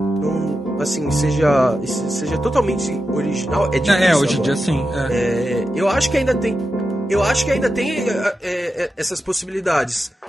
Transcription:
0.00 0.17 G2 medium
0.00 0.17 G3 medium
0.24 0.52 G3 medium
0.24 0.52 A3 soft
0.24 0.52 A#3 soft
0.24 0.52 C4 soft
0.24 0.53 F4 medium
0.64 0.92 G3 soft
0.64 0.93 A3 soft
0.64 0.93 A#3 soft
0.64 0.93 C4 soft
0.64 0.93 F4 medium
1.05 1.40 D2 medium
1.05 1.40 D3 medium
1.47 1.74 G3 medium
1.47 1.74 A3 soft
1.47 1.74 A#3 soft
1.47 1.74 C4 soft
1.47 1.75 F4 medium
1.87 2.15 G3 soft
1.87 2.15 A3 medium
1.87 2.15 A#3 soft
1.87 2.15 C4 soft
1.87 2.16 F4 medium
2.27 2.62 D2 medium
2.67 2.95 G3 medium
2.67 2.95 A3 soft
2.67 2.95 A#3 soft
2.67 2.95 C4 soft
2.67 2.96 F4 medium
3.07 3.36 G3 medium
3.07 3.36 A3 medium
3.07 3.36 A#3 soft
3.07 3.36 C4 soft
3.07 3.36 F4 medium
3.47 3.83 D2 medium
3.87 4.17 G3 medium
3.87 4.16 A3 medium
3.87 4.17 A#3 soft
3.87 4.17 C4 soft
3.87 4.16 F4 medium
4.29 4.58 G3 medium
4.29 4.58 A3 soft
4.29 4.58 A#3 soft
4.29 4.58 C4 soft
4.29 4.58 F4 medium
4.70 5.05 D2 medium
5.10 5.39 G3 soft
5.10 5.39 A3 soft
5.10 5.39 A#3 soft
5.10 5.39 C4 soft
5.10 5.39 F4 medium
5.50 5.80 G3 medium
5.50 5.80 A3 soft
5.50 5.79 A#3 soft
5.50 5.80 C4 soft
5.50 5.80 F4 medium
5.91 6.27 D2 medium
6.32 6.61 G3 medium
6.32 6.61 A3 soft
6.32 6.61 A#3 soft
6.32 6.61 C4 soft
6.32 6.61 F4 medium
6.72 7.01 G3 medium
6.72 7.02 A3 soft
6.72 7.02 A#3 soft
6.72 7.02 C4 soft
6.72 7.02 F4 medium
7.14 7.49 D2 medium
7.54 7.83 G3 soft
7.54 7.83 A3 soft
7.54 7.83 A#3 soft
7.54 7.83 C4 soft
7.54 7.83 F4 medium
7.95 8.24 G3 medium
7.95 8.25 A3 soft
7.95 8.25 A#3 soft
7.95 8.25 C4 soft
7.95 8.25 F4 medium

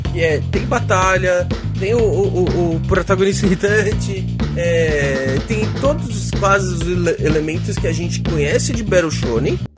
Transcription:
0.05 0.25 F1 loud
0.05 kick loud
0.05 closed hi-hat loud
0.18 closed hi-hat medium
0.29 0.49 F1 loud
0.29 closed hi-hat medium
0.41 closed hi-hat soft
0.53 0.73 C2 loud
0.53 kick loud
0.53 snare loud
0.65 closed hi-hat soft
0.78 0.98 G#1 loud
0.78 closed hi-hat medium
0.91 closed hi-hat soft
1.02 kick loud
1.02 closed hi-hat medium
1.14 1.24 C2 medium
1.14 closed hi-hat medium
1.25 closed hi-hat medium
1.39 1.48 F1 loud
1.39 closed hi-hat medium
1.50 kick loud
1.50 snare loud
1.63 1.73 G#1 loud
1.63 closed hi-hat medium
1.74 1.85 A#1 loud
1.74 snare soft
1.74 open hi-hat medium
1.86 1.97 A1 medium
1.86 closed hi-hat soft
1.99 2.18 A#1 loud
1.99 kick loud
1.99 closed hi-hat medium
2.12 closed hi-hat soft
2.23 2.43 A#1 loud
2.23 closed hi-hat medium
2.35 closed hi-hat soft
2.47 2.67 C2 loud
2.47 kick loud
2.47 snare loud
2.59 closed hi-hat soft
2.71 2.91 C2 loud
2.71 closed hi-hat medium
2.83 closed hi-hat soft
2.95 kick loud
2.95 closed hi-hat medium
3.07 3.17 A#1 loud
3.07 closed hi-hat medium
3.18 closed hi-hat medium
3.32 3.41 C2 loud
3.32 closed hi-hat medium
3.44 kick loud
3.44 snare loud
3.56 closed hi-hat soft
3.67 3.87 A1 medium
3.67 snare soft
3.67 open hi-hat medium
3.79 closed hi-hat soft
3.92 4.11 A#1 loud
3.92 kick loud
3.92 closed hi-hat medium
4.05 closed hi-hat medium
4.16 4.35 A#1 loud
4.16 closed hi-hat medium
4.28 closed hi-hat soft
4.40 4.60 D2 loud
4.40 kick loud
4.40 snare loud
4.52 closed hi-hat soft
4.64 4.84 A#1 medium
4.64 closed hi-hat medium
4.76 closed hi-hat soft
4.88 kick loud
4.88 snare medium
5.01 5.10 D2 loud
5.01 snare medium
5.14 snare medium
5.26 5.35 A#1 medium
5.26 snare medium
5.37 kick loud
5.37 snare medium
5.50 5.59 C2 medium
5.50 snare medium
5.61 5.71 G#1 medium
5.61 snare loud
5.74 5.83 A1 medium
5.74 snare medium
5.85 6.04 A#1 loud
5.85 kick loud
5.85 closed hi-hat medium
5.98 closed hi-hat medium
6.09 6.29 A#1 medium
6.09 closed hi-hat medium
6.21 closed hi-hat soft
6.33 6.53 C2 loud
6.33 kick loud
6.33 snare loud
6.45 closed hi-hat soft
6.57 6.77 C2 medium
6.57 closed hi-hat medium
6.69 closed hi-hat medium
6.81 kick loud
6.81 closed hi-hat medium
6.93 7.03 A#1 loud
6.93 closed hi-hat medium
7.04 closed hi-hat medium
7.18 7.28 C2 medium
7.18 closed hi-hat medium
7.30 kick loud
7.30 snare loud
7.42 closed hi-hat medium
7.53 7.73 A1 loud
7.53 snare soft
7.53 open hi-hat medium
7.65 closed hi-hat soft
7.77 7.97 A#1 medium
7.77 kick loud
7.77 closed hi-hat loud
7.91 closed hi-hat medium
8.02 8.22 A#1 loud
8.02 closed hi-hat medium
8.14 closed hi-hat soft
8.26 8.45 D2 loud
8.26 kick loud
8.26 snare loud
8.37 closed hi-hat soft
8.49 8.70 A#1 loud
8.49 closed hi-hat medium
8.62 closed hi-hat soft
8.74 kick loud
8.74 closed hi-hat medium
8.86 8.96 D2 loud
8.86 closed hi-hat medium
8.97 closed hi-hat medium
9.11 9.20 A#1 loud
9.11 closed hi-hat medium
9.23 kick loud
9.23 snare loud
9.35 9.45 D2 loud
9.35 closed hi-hat medium
9.46 9.57 C2 loud
9.46 snare soft
9.46 open hi-hat medium
9.58 9.66 B1 medium
9.58 closed hi-hat medium

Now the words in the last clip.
Que é, tem batalha, tem o- o- o protagonista irritante, é, tem todos quase os ele- elementos que a gente conhece de Battle Shonen,